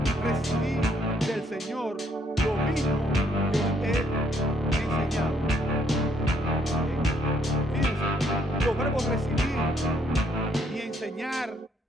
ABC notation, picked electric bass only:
X:1
M:6/8
L:1/8
Q:3/8=51
K:none
V:1 name="Picked electric bass" clef=bass
_E,,,2 A,,, z3 | D,,,2 G,,,2 D,,,2 | _E,,,2 D,,,2 E,,,2 | D,,,2 G,,,2 D,,,2 |
_E,,,2 A,,, z3 |]